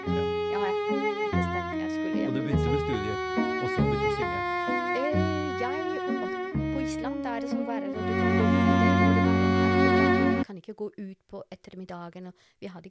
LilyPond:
<<
  \new Staff \with { instrumentName = "Cello" } { \time 6/8 \key fis \major \tempo 4. = 47 gis'4. eis'8 dis'4 | gis'8 fis'4 gis'8 eis'4 | fis'4. dis'8 cis'4 | fis'8 eis'4 fis'4. | }
  \new Staff \with { instrumentName = "Cello" } { \time 6/8 \key fis \major r4 cis'8 r4 cis'8 | r4 dis'8 r4 dis'8 | r4 cis'8 r4 cis'8 | cis'4. cis'4. | }
  \new Staff \with { instrumentName = "Cello" } { \time 6/8 \key fis \major r4 gis8 r4 gis8 | r4 ais8 r4 b8 | r4 ais8 r4 ais8 | ais4. ais4. | }
  \new Staff \with { instrumentName = "Cello" } { \clef bass \time 6/8 \key fis \major eis,4. eis,4. | dis,4. cis,4. | fis,4. cis,4. | fis,2. | }
>>